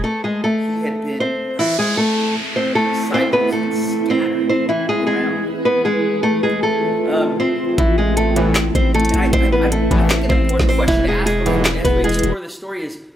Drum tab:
HH |--------------------------------|--------------------------------|--------------------------------|--------------------------------|
CP |--------------------------------|--------------------------------|--------------------------------|--------------------------------|
SD |--------------------------------|--------------------------------|--------------------------------|--------------------------------|
BD |--------------------------------|--------------------------------|--------------------------------|--------------------------------|

HH |--------------------------------|x-------x---x---x---x---xxxxx---|x-------x---x---x-------x---o---|x-------x---x---x---x---xxxxx---|
CP |--------------------------------|----------------x---------------|----------------x---------------|----------------x---------------|
SD |--------------------------------|----------------o---------------|----------------o---------o-----|----------------o---------------|
BD |--------------------------------|o-------------------o-----------|o-----------o-------o-----o-----|o-------------------o-----------|